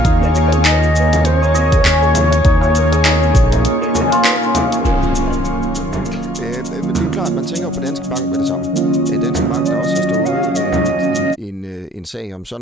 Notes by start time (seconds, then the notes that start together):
Already playing: A#3 C#4 F4 G#4 C#5 D#5 F5
0.05 D#2 D#4, kick, closed hi-hat, shaker
0.23 shaker
0.35 shaker
0.52 G#4, closed hi-hat, shaker
0.64 D#4 D#5, clap, closed hi-hat, shaker
0.83 shaker
0.96 shaker
1.13 closed hi-hat, frame drum, shaker
1.25 C5, closed hi-hat, shaker
1.41 C#5 D#5, shaker
1.54 D#5, shaker
1.72 G#4, kick, closed hi-hat, shaker
1.85 D#2 C#4, clap, closed hi-hat, shaker
2.03 shaker
2.15 closed hi-hat, frame drum, shaker
2.32 closed hi-hat, shaker
2.45 D#2 D#4, kick, closed hi-hat, shaker
2.63 shaker
2.75 closed hi-hat, shaker
2.93 G#4, closed hi-hat, shaker
3.04 D#4, clap, closed hi-hat, shaker
3.23 shaker
3.35 A#1, kick, closed hi-hat, shaker
3.52 closed hi-hat, frame drum, shaker
3.65 closed hi-hat, shaker
3.82 D#5, shaker
3.95 C#4, frame drum, shaker
4.12 F4, closed hi-hat, shaker
4.24 D#4, clap, closed hi-hat, shaker
4.43 shaker
4.55 A#3, closed hi-hat, frame drum, shaker
4.72 C#4, closed hi-hat, shaker
4.82 D#3 F#3 A#3 C#4 D#5, impact, shaker
4.87 F4
5.03 shaker
5.15 shaker
5.33 shaker
5.45 shaker
5.63 shaker
5.75 shaker
5.93 frame drum, shaker
6.05 shaker
6.23 shaker
6.35 shaker
6.53 shaker
6.65 shaker
6.82 D#3 F#3 A#3 C#4 F4, shaker
6.95 frame drum, shaker
7.13 shaker
7.24 D#3 F#3 A#3 C#4 F4, shaker
7.43 shaker
7.56 shaker
7.73 shaker
7.86 shaker
8.04 shaker
8.16 shaker
8.34 shaker
8.46 shaker
8.64 shaker
8.73 D#3 F#3 A#3 C#4 F4, shaker
8.94 shaker
9.06 shaker
9.24 shaker
9.35 frame drum, shaker
9.54 shaker
9.63 D#3 F#3 A#3 C#4 F4 D#5, shaker
9.84 shaker
9.96 shaker
10.13 shaker
10.25 F5 F#5, shaker
10.43 shaker
10.55 D#5, shaker
10.72 frame drum, shaker
10.85 shaker
11.03 shaker
11.15 shaker
11.33 shaker